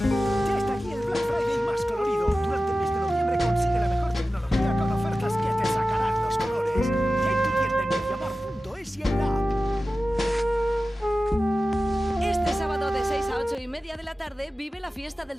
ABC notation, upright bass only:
X:1
M:4/4
L:1/8
Q:"Swing" 1/4=53
K:Ablyd
V:1 name="Upright bass" clef=bass
A,,,4 E,,2 B,,,2 | =A,,,3 z _A,,,4 | G,,,4 D,,4 |]